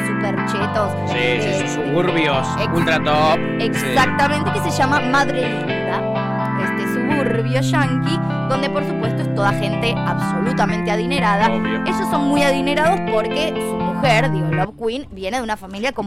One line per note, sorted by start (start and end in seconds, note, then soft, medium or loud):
0.00 0.36 C3 medium
0.00 0.36 G3 medium
0.00 0.38 A3 medium
0.00 0.38 E4 medium
0.37 0.60 C3 medium
0.37 0.61 G3 medium
0.37 0.61 A3 medium
0.37 0.62 E4 medium
0.60 1.08 G2 medium
0.60 1.09 D3 medium
0.60 1.10 F3 medium
0.60 1.10 B3 medium
0.60 1.11 D4 medium
1.09 1.58 G2 medium
1.09 1.57 D3 medium
1.09 1.37 F3 medium
1.09 1.34 B3 medium
1.09 1.33 D4 medium
1.34 1.59 F3 soft
1.34 1.59 B3 medium
1.34 1.60 D4 medium
1.59 2.07 D3 medium
1.59 2.07 F3 medium
1.59 2.08 B3 medium
1.59 2.09 D4 medium
2.08 2.30 D3 medium
2.08 2.33 F3 medium
2.08 2.31 B3 medium
2.08 2.31 D4 medium
2.32 2.79 F2 medium
2.32 2.79 C3 medium
2.32 2.80 E3 medium
2.32 2.81 A3 medium
2.32 2.81 C4 medium
2.80 3.28 F2 medium
2.80 3.25 C3 medium
2.80 3.03 E3 medium
2.80 3.02 A3 loud
2.80 3.01 C4 medium
3.02 3.26 E3 soft
3.02 3.27 A3 medium
3.02 3.28 C4 medium
3.27 3.73 C3 medium
3.27 3.74 E3 medium
3.27 3.75 A3 medium
3.27 3.75 C4 medium
3.74 3.97 C3 medium
3.74 3.98 E3 medium
3.74 3.98 A3 medium
3.74 3.98 C4 medium
3.98 4.45 G2 medium
3.98 4.46 D3 medium
3.98 4.46 F3 medium
3.98 4.47 B3 medium
3.98 4.48 D4 medium
4.46 4.94 G2 medium
4.46 4.93 D3 medium
4.46 4.72 F3 medium
4.46 4.71 B3 medium
4.46 4.69 D4 medium
4.70 4.94 F3 medium
4.70 4.95 B3 medium
4.70 4.95 D4 medium
4.94 5.42 D3 medium
4.94 5.43 F3 medium
4.94 5.44 B3 medium
4.94 5.45 D4 medium
5.43 5.65 D3 medium
5.43 5.66 F3 medium
5.43 5.67 B3 medium
5.43 5.67 D4 medium
5.67 6.14 C3 medium
5.67 6.14 G3 medium
5.67 6.15 A3 medium
5.67 6.17 E4 medium
6.15 6.60 C3 medium
6.15 6.40 G3 medium
6.15 6.39 A3 medium
6.15 6.37 E4 medium
6.39 6.61 G3 medium
6.39 6.62 A3 medium
6.39 6.63 E4 medium
6.61 7.09 C3 medium
6.61 7.09 G3 medium
6.61 7.11 A3 medium
6.61 7.11 E4 medium
7.10 7.33 C3 medium
7.10 7.33 G3 medium
7.10 7.34 A3 medium
7.10 7.33 E4 medium
7.34 8.53 C3 medium
7.83 8.77 E3 medium
8.06 8.53 G3 medium
8.30 9.49 D4 medium
8.54 9.72 G3 medium
8.78 9.50 E3 medium
9.03 10.22 C3 medium
9.51 10.45 E3 medium
9.73 10.20 G3 medium
9.96 10.68 D4 medium
10.21 10.69 G3 medium
10.46 10.69 E3 medium
10.69 11.17 F3 medium
11.18 12.11 F3 medium
11.41 11.86 A3 medium
11.65 12.84 C4 medium
11.88 13.06 A3 medium
12.12 12.36 F3 medium
12.36 12.84 F3 medium
12.84 13.80 F3 medium
13.08 13.54 A3 medium
13.31 14.03 C4 medium
13.56 14.03 A3 medium
13.80 14.03 F3 medium
14.03 14.51 D#3 medium
14.53 14.65 D#3 medium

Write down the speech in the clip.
súper chetos. Sí, de- esos de- suburbios ultra top. Exactamente, que se llama Madre Linda. Este suburbio yankee, donde por supuesto es toda gente absolutamente adinerada. Obvio. Ellos son muy adinerados porque su mujer, digo, Love Queen, viene de una familia con